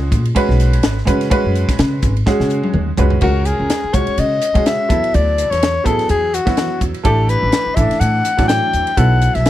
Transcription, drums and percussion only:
0.12 kick, hi-hat pedal, ride
0.25 ride
0.36 kick, ride
0.50 snare
0.60 snare, hi-hat pedal, ride
0.73 ride
0.83 snare, ride
0.98 snare
1.07 kick, hi-hat pedal, ride
1.21 snare, ride
1.31 kick, ride
1.55 hi-hat pedal, ride
1.69 kick, snare, ride
1.79 snare, ride
2.02 kick, hi-hat pedal, ride
2.17 ride
2.27 kick, snare
2.40 snare
2.50 hi-hat pedal
2.63 high tom
2.74 mid tom
2.97 floor tom, hi-hat pedal
3.10 floor tom
3.21 kick, crash
3.45 hi-hat pedal, ride
3.70 snare, hi-hat pedal, ride
3.94 kick, hi-hat pedal, ride
4.07 ride
4.18 hi-hat pedal, ride
4.41 hi-hat pedal, ride
4.55 kick, ride
4.66 snare, hi-hat pedal, ride
4.90 kick, hi-hat pedal, ride
5.04 ride
5.14 hi-hat pedal, ride
5.38 hi-hat pedal, ride
5.52 snare, ride
5.63 snare, hi-hat pedal, ride
5.86 kick, hi-hat pedal, ride
5.99 snare, ride
6.09 hi-hat pedal, ride
6.34 hi-hat pedal, ride
6.47 kick, snare, ride
6.57 snare, hi-hat pedal, ride
6.81 kick, hi-hat pedal, ride
6.94 ride
7.05 kick, hi-hat pedal, ride
7.29 hi-hat pedal, ride
7.52 snare, hi-hat pedal, ride
7.77 kick, hi-hat pedal, ride
7.91 snare, ride
8.01 hi-hat pedal, ride
8.25 hi-hat pedal, ride
8.38 kick, snare, ride
8.49 snare, hi-hat pedal, ride
8.73 hi-hat pedal, ride
8.87 ride
8.97 kick, hi-hat pedal, ride
9.22 hi-hat pedal, ride
9.35 snare, ride
9.45 hi-hat pedal, ride

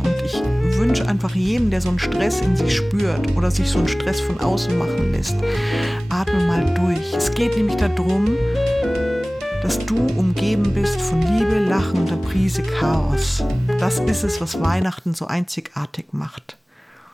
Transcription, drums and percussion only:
0.04 snare, ride
0.16 hi-hat pedal
0.32 ride
0.44 ride
0.72 hi-hat pedal, ride
0.89 ride
1.00 ride
1.29 hi-hat pedal, ride
1.45 ride
1.58 ride
1.86 hi-hat pedal, ride
2.03 ride
2.14 ride
2.42 hi-hat pedal, ride
2.59 kick, ride
2.99 hi-hat pedal, ride
3.17 ride
3.28 ride
3.56 hi-hat pedal, ride
3.65 snare
3.73 snare, ride
3.85 ride
4.13 hi-hat pedal, ride
4.30 ride
4.41 ride
4.69 hi-hat pedal, ride
4.97 ride
5.15 ride
5.26 hi-hat pedal, ride
5.54 ride
5.83 hi-hat pedal, ride
6.00 ride
6.11 ride
6.27 kick, ride
6.39 hi-hat pedal
6.55 ride
6.67 ride
6.96 hi-hat pedal, ride
7.24 ride
7.52 hi-hat pedal, ride
7.69 ride
7.80 ride
8.09 hi-hat pedal, ride
8.26 kick, ride
8.54 snare
8.66 hi-hat pedal, ride
8.84 ride
8.95 ride
9.23 hi-hat pedal, ride
9.40 ride
9.69 snare
9.80 hi-hat pedal, ride
9.96 ride
10.08 ride
10.36 hi-hat pedal, ride
10.53 ride
10.64 ride
10.93 hi-hat pedal, ride
11.10 ride
11.22 ride
11.38 kick, ride
11.50 hi-hat pedal
11.66 ride
11.78 snare
11.94 snare
12.05 snare, hi-hat pedal
12.23 kick, crash
12.64 hi-hat pedal, ride
12.82 ride
12.93 ride
13.21 hi-hat pedal, ride
13.38 ride
13.50 ride
13.79 hi-hat pedal, ride
14.07 snare, ride
14.24 kick
14.36 hi-hat pedal, ride
14.52 ride
14.64 ride

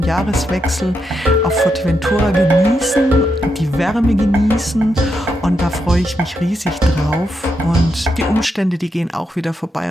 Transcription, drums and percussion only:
0.03 cowbell, djembe bass
0.18 bombo rim, djembe slap, high conga
0.33 bombo rim, bombo low, djembe slap, low conga
0.49 cowbell, djembe slap, high conga
0.64 bombo rim, djembe slap, djembe bass
0.80 cowbell, djembe slap, djembe tone
0.95 djembe slap
1.10 bombo rim, djembe slap, high conga
1.25 bombo low, cowbell, djembe bass, low conga
1.42 djembe slap
1.57 bombo rim, cowbell, djembe slap
1.73 djembe tone
1.88 cowbell, djembe bass
2.03 bombo rim, djembe slap, high conga
2.18 bombo rim, bombo low, djembe slap, low conga
2.34 cowbell, djembe slap
2.50 bombo rim, djembe slap
2.64 cowbell, djembe slap, djembe tone
2.81 djembe slap
2.96 bombo rim, djembe slap
3.11 bombo rim, bombo low, cowbell, djembe slap, high conga, djembe tone, djembe bass, low conga
3.28 bombo rim, high conga
3.43 bombo rim, djembe slap, djembe tone, high conga
3.57 bombo rim, high conga, djembe tone
3.73 bombo rim, cowbell, djembe tone
3.88 bombo rim, djembe slap, high conga
4.03 bombo low, high conga, djembe tone, low conga
4.19 cowbell, djembe tone, low conga
4.34 bombo rim, djembe slap, low conga, djembe bass
4.50 cowbell, djembe slap, djembe tone, low conga
4.67 djembe slap, high conga
4.81 bombo rim, djembe slap, high conga
4.96 bombo low, cowbell, djembe tone, low conga, djembe bass, shekere
5.12 djembe slap, shekere
5.27 bombo rim, cowbell, djembe slap
5.43 djembe tone
5.58 cowbell, djembe slap, djembe bass, shekere
5.73 bombo rim, djembe slap, high conga
5.88 bombo rim, bombo low, low conga, shekere
6.05 cowbell, high conga, shekere
6.19 bombo rim, djembe slap
6.36 cowbell, djembe slap, djembe tone
6.66 bombo rim, djembe slap
6.82 bombo low, cowbell, djembe slap, low conga, djembe bass, shekere
6.97 djembe slap, shekere
7.13 bombo rim, cowbell, djembe slap
7.29 djembe tone
7.43 cowbell, djembe slap, djembe bass, shekere
7.58 bombo rim, djembe slap, high conga
7.74 bombo rim, bombo low, djembe slap, low conga, shekere
7.90 djembe slap, high conga, shekere
8.06 bombo rim, djembe slap, djembe bass
8.21 cowbell, djembe slap, djembe tone
8.36 djembe slap

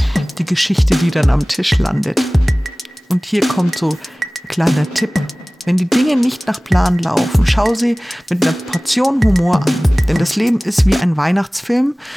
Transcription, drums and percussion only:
0.16 closed hi-hat, high tom, claves
0.29 closed hi-hat
0.47 closed hi-hat
0.61 closed hi-hat
0.78 kick, closed hi-hat
0.92 snare, closed hi-hat
1.09 closed hi-hat
1.23 kick, closed hi-hat
1.41 closed hi-hat
1.55 closed hi-hat
1.72 kick, closed hi-hat, claves
1.86 closed hi-hat
2.03 closed hi-hat
2.17 snare, closed hi-hat
2.35 kick, closed hi-hat
2.48 kick, closed hi-hat, claves
2.66 closed hi-hat, claves
2.80 closed hi-hat
2.97 closed hi-hat
3.11 closed hi-hat
3.28 closed hi-hat
3.35 closed hi-hat
3.42 snare, closed hi-hat
3.51 closed hi-hat
3.59 closed hi-hat
3.73 closed hi-hat, claves
3.91 closed hi-hat
4.05 closed hi-hat
4.22 closed hi-hat, claves
4.36 closed hi-hat, claves
4.53 closed hi-hat
4.67 snare, closed hi-hat, high tom
4.85 closed hi-hat
4.98 closed hi-hat, claves
5.16 closed hi-hat, high tom, claves
5.29 closed hi-hat
5.47 closed hi-hat
5.61 closed hi-hat
5.78 closed hi-hat
5.92 snare, closed hi-hat
6.09 closed hi-hat
6.23 closed hi-hat
6.41 closed hi-hat
6.54 closed hi-hat
6.72 kick, closed hi-hat, claves
6.86 closed hi-hat
7.03 closed hi-hat
7.17 snare, closed hi-hat
7.35 kick, closed hi-hat, cabasa
7.48 kick, closed hi-hat, claves
7.66 closed hi-hat, claves
7.69 closed hi-hat
7.75 closed hi-hat
7.80 closed hi-hat
7.97 closed hi-hat
8.11 closed hi-hat
8.28 closed hi-hat
8.42 snare, closed hi-hat
8.60 closed hi-hat
8.73 closed hi-hat, claves
8.91 closed hi-hat
9.05 closed hi-hat
9.22 kick, closed hi-hat, claves
9.36 closed hi-hat, claves
9.53 closed hi-hat, high tom
9.67 snare, closed hi-hat
9.85 kick, closed hi-hat, cabasa
9.98 kick, closed hi-hat, claves
10.16 closed hi-hat, high tom, claves
10.30 closed hi-hat
10.47 closed hi-hat, cabasa
10.61 closed hi-hat
10.78 kick, closed hi-hat
10.92 snare, closed hi-hat

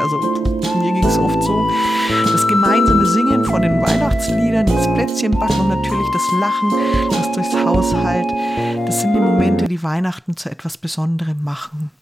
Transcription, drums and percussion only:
0.22 closed hi-hat
0.45 kick, closed hi-hat
0.62 snare, closed hi-hat
1.02 kick, closed hi-hat
1.27 closed hi-hat
1.43 closed hi-hat
1.84 closed hi-hat
2.24 snare, closed hi-hat
2.64 closed hi-hat
2.88 kick, closed hi-hat
3.05 closed hi-hat
3.46 closed hi-hat
3.86 snare, closed hi-hat
4.11 kick
4.27 closed hi-hat
4.67 kick, closed hi-hat
5.08 closed hi-hat
5.33 kick
5.48 snare, closed hi-hat
5.88 closed hi-hat
6.13 closed hi-hat
6.28 closed hi-hat
6.70 closed hi-hat
6.93 kick, closed hi-hat
7.10 snare, closed hi-hat
7.50 closed hi-hat
7.74 kick

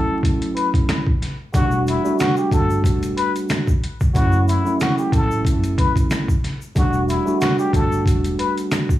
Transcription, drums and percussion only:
0.23 kick, closed hi-hat
0.42 closed hi-hat
0.57 closed hi-hat
0.74 kick, closed hi-hat
0.89 snare, closed hi-hat
1.06 kick
1.22 snare, closed hi-hat
1.54 kick, closed hi-hat, shaker
1.71 shaker
1.87 closed hi-hat, shaker
2.05 shaker
2.19 snare, closed hi-hat, shaker
2.37 shaker
2.51 kick, closed hi-hat, shaker
2.70 shaker
2.84 kick, closed hi-hat, shaker
3.03 closed hi-hat, shaker
3.18 closed hi-hat
3.36 closed hi-hat, shaker
3.49 snare, closed hi-hat, shaker
3.67 kick, shaker
3.84 closed hi-hat
4.00 kick, shaker
4.15 kick, closed hi-hat, shaker
4.32 shaker
4.48 closed hi-hat, shaker
4.66 shaker
4.80 snare, closed hi-hat, shaker
4.98 shaker
5.12 kick, closed hi-hat, shaker
5.31 shaker
5.45 kick, closed hi-hat, shaker
5.64 closed hi-hat, shaker
5.78 kick, closed hi-hat
5.96 kick, closed hi-hat, shaker
6.10 snare, closed hi-hat, shaker
6.28 kick, shaker
6.44 snare, closed hi-hat
6.62 shaker
6.76 kick, closed hi-hat, shaker
6.93 shaker
7.09 closed hi-hat, shaker
7.27 shaker
7.41 snare, closed hi-hat, shaker
7.59 shaker
7.73 kick, closed hi-hat, shaker
7.92 shaker
8.06 kick, closed hi-hat, shaker
8.24 closed hi-hat, shaker
8.39 closed hi-hat
8.57 closed hi-hat, shaker
8.71 snare, closed hi-hat, shaker
8.89 kick, shaker

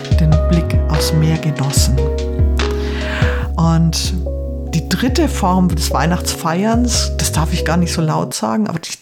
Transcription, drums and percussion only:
0.05 closed hi-hat
0.12 kick, closed hi-hat
0.32 kick, closed hi-hat
0.53 closed hi-hat
0.74 kick
0.94 clap, closed hi-hat
1.35 closed hi-hat
1.56 closed hi-hat
1.63 closed hi-hat
1.70 closed hi-hat
1.77 kick, closed hi-hat
1.98 closed hi-hat
2.18 closed hi-hat
2.39 kick
2.60 clap, closed hi-hat
3.01 closed hi-hat
3.22 kick, cross-stick, closed hi-hat

